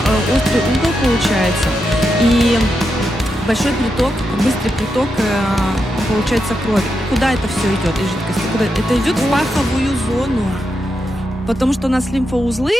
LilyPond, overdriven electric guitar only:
\new Staff \with { instrumentName = "Overdriven electric guitar" } { \clef bass \time 4/4 \key b \mixolydian \tempo 4 = 151 <fis, cis fis>8 <fis, cis fis>8 <fis, cis fis>8 <fis, cis fis>8 <fis, cis fis>8 <fis, cis fis>8 <fis, cis fis>8 <fis, cis fis>8 | <a, e a>8 <a, e a>8 <a, e a>8 <a, e a>8 <e, b, e>8 <e, b, e>8 <e, b, e>8 <e, b, e>8 | <b,, fis, b,>8 <b,, fis, b,>8 <b,, fis, b,>8 <b,, fis, b,>8 <b,, fis, b,>8 <b,, fis, b,>8 <b,, fis, b,>8 <b,, fis, b,>8 | <b,, fis, b,>8 <b,, fis, b,>8 <b,, fis, b,>8 <b,, fis, b,>8 <b,, fis, b,>8 <b,, fis, b,>8 <b,, fis, b,>8 <b,, fis, b,>8 |
<fis, cis fis>8 <fis, cis fis>8 <fis, cis fis>8 <fis, cis fis>8 <fis, cis fis>8 <fis, cis fis>8 <fis, cis fis>8 <fis, cis fis>8 | <a, e a>8 <a, e a>8 <a, e a>8 <a, e a>8 <a, e a>8 <a, e a>8 <a, e a>8 <a, e a>8 | <b,, fis, b,>1~ | <b,, fis, b,>1 | }